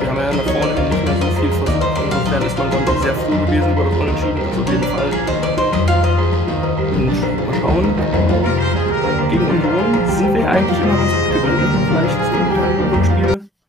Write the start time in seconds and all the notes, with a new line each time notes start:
Already playing: A#1 D3 D4 D5
0.01 cowbell, high conga, low agogo, long guiro, claves
0.16 F3 F4 G#4, cowbell, high conga
0.31 D#5, cowbell, high conga, low timbale, low agogo, short guiro, claves
0.46 D#2 D#3 D#4 C#5 D#5, high conga, low agogo, short guiro
0.61 D5, cowbell, high conga, low agogo, long guiro
0.76 D#2 D#3 D#4 F4 D#5, high conga
0.91 F2 A#4, cowbell, high conga, low timbale, low agogo, short guiro, claves
1.06 F3 F4 D5 F5, cowbell, high conga, short guiro
1.21 F3 F4 D#5 F5, cowbell, high conga, low agogo, long guiro
1.36 G#3 G#4 C5, high conga, low agogo, claves
1.51 cowbell, high conga, low timbale, low agogo, short guiro
1.66 D#2 D#3 D#4 D5 D#5, cowbell, high conga, short guiro
1.81 C5, cowbell, high conga, low agogo, long guiro
1.95 G3 G4 A#4 D5, high conga, low agogo, claves
2.11 A#1 F5, cowbell, high conga, low timbale, short guiro
2.25 D3 D4 D5 D#5, high conga, low agogo, short guiro
2.40 D5, cowbell, high conga, low agogo, long guiro, claves
2.56 F3 F4 G#4, cowbell, high conga
2.71 G#4, cowbell, high conga, low timbale, low agogo, short guiro, claves
2.87 D#2 D#3 D#4 C5 D#5, high conga, low agogo, short guiro
3.01 D5, cowbell, high conga, low agogo, long guiro
3.16 D#3 D#4 D#5, high conga
3.31 F2, cowbell, high conga, low timbale, low agogo, short guiro, claves
3.47 F3 F4 F5, cowbell, high conga, short guiro
3.61 F3 F4 F5, cowbell, high conga, low agogo, long guiro
3.77 G#3 G#4 C5, high conga, low agogo, claves
3.92 cowbell, high conga, low timbale, low agogo, short guiro
4.06 D#2 D#3 D#4 D#5, cowbell, high conga, short guiro
4.21 cowbell, high conga, low agogo, long guiro
4.37 G3 G4 A#4, high conga, low agogo, claves
4.52 A#1, cowbell, high conga, low timbale, short guiro
4.66 D3 D4 C#5 D5, high conga, low agogo, short guiro
4.82 D5, cowbell, high conga, low agogo, claves
4.96 F3 F4 G#4, cowbell, high conga
5.11 G#4, cowbell, high conga, low timbale, low agogo, short guiro, claves
5.26 D#2 D#3 D#4 C5 D#5, high conga, low agogo, short guiro
5.42 D5, cowbell, high conga, low agogo, long guiro
5.57 D#2 D#3 D#4 C5 D#5, high conga
5.72 F2 D#5, cowbell, high conga, low timbale, low agogo, short guiro, claves
5.88 F3 F4 F5, cowbell, short guiro
6.03 F3 F4 D#5 F5, cowbell, high conga, low agogo, long guiro
6.18 G#3 G#4 C5, high conga, low agogo, claves
6.32 cowbell, high conga, low timbale, low agogo, short guiro
6.47 D#2 D#3 D#4 D#5, cowbell, high conga, short guiro
6.62 cowbell, high conga, low agogo, long guiro
6.77 G3 G4 A#4, high conga, low agogo, claves
6.92 A#1, cowbell, high conga, low timbale, short guiro
7.07 D3 D4 D5, high conga, low agogo, short guiro
7.23 cowbell, high bongo, high conga, low agogo, long guiro, claves
7.38 F3 F4 G#4, cowbell, high bongo, high conga
7.53 cowbell, high bongo, high conga, high timbale, low agogo, short guiro, claves
7.68 D#2 D#3 D#4 D#5, low bongo, high conga, high timbale, low agogo, short guiro
7.83 cowbell, low bongo, high conga, high timbale, low agogo, long guiro
7.98 D#2 D#3 D#4 D#5, low bongo, high conga, low timbale
8.12 F2, cowbell, low bongo, high conga, low timbale, low agogo, short guiro, claves
8.27 F3 F4 F5, cowbell, low bongo, high conga, low timbale, short guiro
8.42 C3 F3 F4 A#4 F5, cowbell, high conga, low agogo
8.57 G#4 C5, high conga, low agogo, claves
8.73 G#3 F4 G#4 C5, cowbell, high conga, low timbale, low agogo
8.87 D#2 G4 A#4, cowbell, high conga
9.03 D3 A#3 A#4 D5, cowbell, high conga, low agogo
9.19 A#3 A#4 D5, high conga, low agogo, claves
9.33 A#1 D#4 G4, cowbell, high conga, low timbale
9.48 D#3 D4 F4 D5 F5, high conga, low agogo
9.64 D4 F4, cowbell, high conga, low agogo, claves
9.79 G#3 G#4 G#5, cowbell, high conga
9.93 F3, cowbell, high conga, low timbale, low agogo, claves
10.08 D#2 G3 G4 G5, high conga, low agogo
10.23 G3 G4 G5, cowbell, high conga, low agogo
10.38 D#3 A#3 A#4 D5, high conga
10.53 F2 D#4 G4, cowbell, high conga, low timbale, low agogo, claves
10.68 F3 F4 F5, cowbell, high conga
10.83 C3 F3 F4 C5 D#5 F5, cowbell, high conga, low agogo
10.98 high conga, low agogo, claves
11.13 G#3 G#4 C5, cowbell, high conga, low timbale, low agogo
11.28 D#2 G#4 C5, cowbell, high conga
11.43 D3 A#3 G4 A#4 D5, cowbell, high conga, low agogo
11.58 A#3 A#4 D5, high conga, low agogo, claves
11.74 A#1, cowbell, high conga, low timbale
11.89 D#3 D4 D5 F5, high conga, low agogo
12.03 F4 G#4, cowbell, high conga, low agogo, claves
12.19 G#3 G#4 G#5, cowbell, high conga
12.34 F3, cowbell, high conga, low timbale, low agogo, claves
12.48 D#2 G3 D#4 G4 G5, high conga, low agogo
12.63 G3 G4 G5, cowbell, high conga, low agogo
12.78 D#2 D#3 A#3 A#4 D5, high conga
12.93 F2, cowbell, high conga, low timbale, low agogo, claves
13.09 F3 F4 F5, cowbell
13.24 C3 F3 F4 A#4 F5, cowbell, high conga, low agogo, long guiro